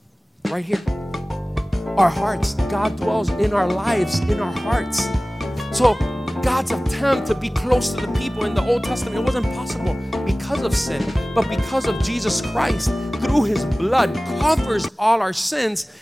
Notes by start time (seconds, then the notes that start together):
0.45 snare
0.73 snare
0.86 F1 C4 F4 A4 E5, kick, closed hi-hat
1.14 G5, cross-stick, closed hi-hat
1.30 G1 C5 A5, closed hi-hat
1.56 E5 C6, kick, cross-stick, closed hi-hat
1.72 A1 A2, kick, closed hi-hat
1.86 C#4 G4 A4 E5
1.99 cross-stick, closed hi-hat
2.15 A#1 C#4 G4 A4 G5, closed hi-hat
2.43 C#2, kick, cross-stick, closed hi-hat
2.58 D2 D3 C4 F4 A4 D5, kick, closed hi-hat
2.85 cross-stick, closed hi-hat
3.01 E2 C4 F4 A4 C5, closed hi-hat
3.28 C4 F4 A4 D5, kick, cross-stick, closed hi-hat
3.44 D2 D3, kick, closed hi-hat
3.57 C4 D#4 F#4 D5
3.70 cross-stick, closed hi-hat
3.86 D#2 C4 D#4 F#4 D5, snare
4.13 E2, mid tom
4.22 floor tom
4.29 F2 A3 E4 F4 A4 C5, kick, closed hi-hat
4.55 E2 G4, cross-stick, closed hi-hat
4.64 A3 E4 F4 D5
4.72 D2 A4, kick, closed hi-hat
4.98 C2 A3 E4 F4 A4, cross-stick, closed hi-hat
5.14 A1 A2, kick, closed hi-hat
5.41 C#2 A3 E4 G4 C#5, cross-stick, closed hi-hat
5.57 C#2 C#5, closed hi-hat
5.71 A3 E4 G4 E5
5.84 C5, kick, cross-stick, closed hi-hat
5.99 D2 D3 C4 F4 A4 D5, kick, closed hi-hat
6.27 E2, cross-stick, closed hi-hat
6.35 C4 F4 A4 C5
6.43 F2, kick, closed hi-hat
6.70 E2 C4 F4 A4 C5, cross-stick, closed hi-hat
6.86 D2 D3, kick, closed hi-hat
7.12 D#2 C4 D#4 F#4 D5, cross-stick, closed hi-hat
7.28 F#1 F#5 D6, closed hi-hat
7.56 A4 F#5, kick, cross-stick, closed hi-hat
7.71 G1 G2 A#3 F4 G4 D5, kick, closed hi-hat
7.98 A1 A#4, cross-stick, closed hi-hat
8.07 A#3 F4 G4 A4
8.14 A#1 D5, kick, closed hi-hat
8.41 D2 A#3 F4 G4 F5, cross-stick, closed hi-hat
8.56 C2 C3 E5, kick, closed hi-hat
8.77 E5
8.84 A#1 A#3 D4 F4 C5 D5, cross-stick, closed hi-hat
9.00 B1, closed hi-hat
9.14 A#3 D4 F4 A#4
9.27 C5, kick, cross-stick, closed hi-hat
9.43 C2 C3 A3 C4 F4 A4 C5, kick, closed hi-hat
9.70 A1, cross-stick, closed hi-hat
9.79 A3 C4 F4 A4
9.86 C2, kick, closed hi-hat
10.12 D2 A3 C4 F4 A4, cross-stick, closed hi-hat
10.29 C2 C3, kick, closed hi-hat
10.55 A#1 A#3 E4 G4 C5, cross-stick, closed hi-hat
10.72 E1 A#4, kick, snare
10.86 A#3 E4 G4 C5
11.00 snare
11.07 snare
11.15 F1 A3 E4 F4 C5, kick, closed hi-hat
11.42 A1 A#4, cross-stick, closed hi-hat
11.49 A3 E4 F4 C5
11.58 C2 C5, kick, closed hi-hat
11.84 G1 A3 E4 F4 G4 C5, cross-stick, closed hi-hat
12.00 A1 A2, kick, closed hi-hat
12.27 A#1 A3 D#4 F4 C5, cross-stick, closed hi-hat
12.43 A1 D#5, closed hi-hat
12.57 A3 D#4 F4 C5
12.62 D#5
12.70 D5, kick, cross-stick, closed hi-hat
12.86 A#1 A#2 A#3 F4 G4 D5, kick, closed hi-hat
13.13 D2, cross-stick, closed hi-hat
13.22 A#3 F4 G4 D5
13.29 C2, kick, closed hi-hat
13.55 A#1 A#3 F4 G4 D5, cross-stick, closed hi-hat
13.71 D2, kick, closed hi-hat
13.98 E2 A#3 F4 G4 D5, cross-stick, closed hi-hat
14.14 F2 F4, closed hi-hat
14.29 A#3 F4 G4 D5
14.41 G2, kick, cross-stick, closed hi-hat
14.57 C2 C3 A#3 E4 G4 A4 C5, kick, closed hi-hat
14.84 E2, cross-stick, closed hi-hat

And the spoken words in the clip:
Right here. Our hearts. God dwells in our lives, in our hearts. So, God's attempt to be close to the people in the Old Testament, it wasn't possible because of sin, but because of Jesus Christ, through his blood, covers all our sins.